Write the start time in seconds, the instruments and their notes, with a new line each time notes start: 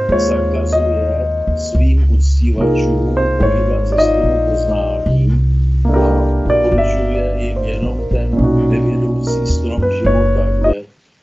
Already playing: grand piano C3 A#3 D#4 F#4 A#4 C5
0.09 upright bass D#2, grand piano G#3 F4 C#5
0.73 grand piano D#5
1.47 upright bass D#2
1.75 upright bass C#2
2.58 upright bass C2, grand piano A#3 D#4 F4 G#4 A#4
3.17 grand piano C5
3.40 upright bass G#1, grand piano C#5
3.92 grand piano D5
3.97 grand piano D#4 F4 D#5
4.23 upright bass A#1
5.06 upright bass C2
5.85 grand piano A#3 D4
5.90 grand piano E4 A4
5.94 grand piano G4 A#4
6.45 upright bass A#1, grand piano E4 F#4 A#4
6.50 grand piano D5
6.72 upright bass G1
6.78 grand piano E5
7.15 grand piano D5
7.56 grand piano C5
7.83 upright bass A1
7.99 grand piano A#4
8.11 upright bass A#1
8.33 grand piano A#2 C#4
8.39 upright bass B1, grand piano D#4
8.44 grand piano F#4
9.27 grand piano A#4
9.49 upright bass D#2
9.77 upright bass F#2
9.82 grand piano B4
10.04 upright bass F#1, grand piano C#5
10.61 grand piano D#4 F4 D#5